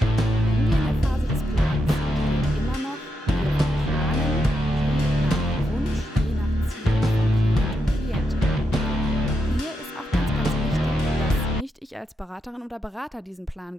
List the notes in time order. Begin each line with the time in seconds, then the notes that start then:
0.02 A1 A2, kick
0.17 snare, ride
0.72 D1 D2, kick, ride
0.88 D1 D2
1.03 kick, ride
1.30 D1 D2
1.57 D#1 D#2, kick, ride
1.73 D1 D2
1.87 D1 D2, snare, ride
2.17 snare
2.42 D1 D2, ride
2.74 ride
3.28 F1 F2, kick, ride
3.43 D1 D2
3.59 snare, ride
3.86 D#1 D#2
4.14 ride
4.44 D1 D2, kick, ride
4.99 ride
5.30 F1 F2, snare, ride
5.57 D1 D2, snare
5.86 ride
6.16 D1 D2, kick, ride
6.71 ride
6.85 A1 A2, kick, snare
7.02 snare, ride
7.56 D1 D2, kick, ride
7.71 D1 D2
7.87 kick, ride
8.14 D1 D2
8.42 D#1 D#2, kick, ride
8.57 D1 D2
8.72 D1 D2, snare, ride
9.01 snare
9.27 D1 D2, ride
9.59 ride
10.13 F1 F2, kick, ride
10.29 D1 D2
10.45 snare, ride
10.72 D#1 D#2
10.99 ride
11.30 D1 D2, kick, ride